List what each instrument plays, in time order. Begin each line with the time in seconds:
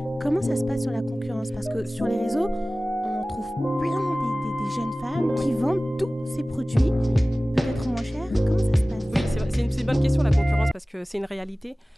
Already playing: tine electric piano C3 A#3 D#4 G4 C5 G5 A#5
0.05 tine electric piano C5
0.41 tine electric piano A#2 A#3 C#4
0.47 tine electric piano G#4 C5
1.65 flute D#5
1.99 tine electric piano G#3 D#4 F#4, flute E5
2.05 tine electric piano A#4 C5, flute F5
2.68 flute F#5
3.24 flute G#5
3.57 tine electric piano C#3 C#4 D#4
3.62 tine electric piano F4 C5, flute C6
5.15 tine electric piano C3 A#3 D#4
5.21 tine electric piano G4 B4
5.29 tine electric piano C5
6.73 tine electric piano A#2 A#3 C#4, kick
6.77 upright bass A#1, tine electric piano G#4 C5, shaker
7.04 shaker
7.16 kick, closed hi-hat, shaker
7.58 snare, shaker
7.82 shaker
7.97 closed hi-hat, shaker
8.31 tine electric piano G#3 D#4 F#4
8.35 upright bass G#1, tine electric piano A#4 C5, shaker
8.58 shaker
8.74 upright bass A#1, kick, closed hi-hat, shaker
9.00 shaker
9.14 upright bass F#1, snare, shaker
9.39 shaker
9.53 upright bass C2, closed hi-hat, shaker
9.77 shaker
9.88 tine electric piano C#3 C#4 D#4
9.92 upright bass C#2, tine electric piano F4 C5, shaker
10.19 shaker
10.31 flute F5, kick, closed hi-hat, shaker